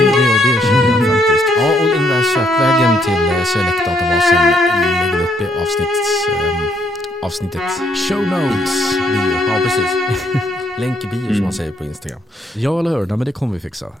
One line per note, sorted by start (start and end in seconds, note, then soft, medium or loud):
0.00 0.12 G#4 loud
0.13 0.57 C#5 loud
0.57 1.02 B4 loud
1.02 1.46 A4 loud
1.48 1.93 G#4 loud
1.92 2.38 F#4 loud
2.35 3.06 E4 loud
3.06 3.30 G#4 loud
3.30 3.79 F#4 loud
3.80 4.83 F4 loud
4.82 5.11 F#4 loud
5.13 5.40 A4 medium
5.39 7.57 G#4 loud
7.56 7.79 F#3 loud
7.79 10.12 C#4 medium
7.79 11.91 F#4 loud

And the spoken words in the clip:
Det, det, det, känner jag faktiskt. Ja, och den där sökvägen till eh, Select-databasen lägger vi upp i avsnitts, um, avsnittet. Show notes. Bio. bio. Ja, precis. Länk i bio mm. som man säger på Instagram. Ja, eller hur? Nej, men det kommer vi fixa.